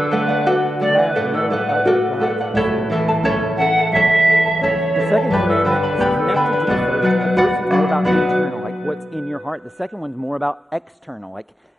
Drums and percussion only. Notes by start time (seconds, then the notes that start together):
2.54 bombo low
3.06 bombo low
3.23 bombo low
3.93 bombo low
4.45 bombo low
4.61 bombo low
5.30 bombo low
5.81 bombo low
5.98 bombo low
6.68 bombo low
7.36 bombo low
7.71 bombo rim
8.04 bombo low